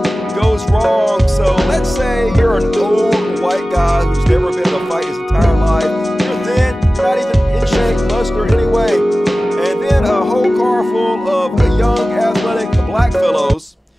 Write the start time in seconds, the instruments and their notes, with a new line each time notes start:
Already playing: reed electric piano F#3 G#3 B3 D#4 F#4, ambient pad G#4 F#5 B5 D#6, kalimba D#5
0.04 snare, shaker
0.29 shaker
0.42 kick, closed hi-hat, shaker
0.67 sub bass E1, kick, shaker
0.80 kalimba C#5, shaker
1.07 shaker
1.19 sub bass F#1, kick, closed hi-hat, shaker
1.46 kalimba B4, shaker
1.56 sub bass E1, reed electric piano G3 B3 D4 E4, ambient pad G3 E5 D6, snare, shaker
1.61 reed electric piano F#4, kalimba B4
1.84 shaker
1.96 sub bass D1, closed hi-hat, shaker
2.32 sub bass D#1, reed electric piano F#3 A#3, ambient pad A#4 F#5 C#6 D#6, kick, shaker
2.36 reed electric piano C#4 D#4, kalimba A#4
2.41 reed electric piano F#4
2.60 shaker
2.73 kalimba G#4, closed hi-hat, shaker
2.98 shaker
3.12 snare, shaker
3.36 shaker
3.51 closed hi-hat, shaker
3.75 sub bass F#1, shaker
3.88 shaker
4.15 shaker
4.26 kalimba F#4, kick, closed hi-hat, shaker
4.53 shaker
4.65 snare, shaker
4.91 shaker
5.02 closed hi-hat, shaker
5.30 sub bass G1
5.38 reed electric piano F#3 G#3 B3, ambient pad G#4 B5, kick, shaker
5.42 sub bass G#1, reed electric piano D#4, kalimba B4
5.47 reed electric piano F#4
5.67 shaker
5.81 kalimba D#5, closed hi-hat, shaker
6.04 shaker
6.19 snare, shaker
6.44 shaker
6.57 kick, closed hi-hat, shaker
6.82 sub bass E1, kick, shaker
6.95 kalimba C#5, shaker
7.22 shaker
7.34 sub bass F#1, kick, closed hi-hat, shaker
7.60 kalimba B4, shaker
7.71 sub bass E1, reed electric piano G3 B3 D4 E4, ambient pad G3 E5 D6, snare, shaker
7.75 reed electric piano F#4, kalimba B4
7.98 shaker
8.10 sub bass D1, closed hi-hat, shaker
8.45 reed electric piano F#3 A#3, shaker
8.49 sub bass D#1, reed electric piano C#4 D#4, ambient pad A#4 F#5 C#6 D#6, kalimba A#4, kick
8.55 reed electric piano F#4
8.74 shaker
8.88 kalimba G#4, closed hi-hat, shaker
9.12 shaker
9.26 snare, shaker
9.51 shaker
9.66 closed hi-hat, shaker
9.89 sub bass F#1, kick, shaker
10.00 reed electric piano G#3 A#3, ambient pad G#4 A#5 B5
10.04 reed electric piano B3 D#4
10.09 reed electric piano F#4
10.44 kalimba F#4
11.53 reed electric piano F#3 G#3
11.58 sub bass G#1, reed electric piano B3 D#4, ambient pad G#4 F#5 B5 D#6, kalimba B4, kick, shaker
11.62 reed electric piano F#4
11.83 shaker
11.96 kalimba D#5, closed hi-hat, shaker
12.21 shaker
12.35 snare, shaker
12.60 shaker
12.73 kick, closed hi-hat, shaker
12.99 sub bass E1, kick
13.11 kalimba C#5, shaker
13.38 shaker
13.50 sub bass F#1, kick, closed hi-hat, shaker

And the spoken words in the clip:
goes wrong. So let's say you're an old white guy who's never been in a fight his entire life. You're thin, you're not even in shape, muscular in any way. And then a whole car full of young, athletic black fellows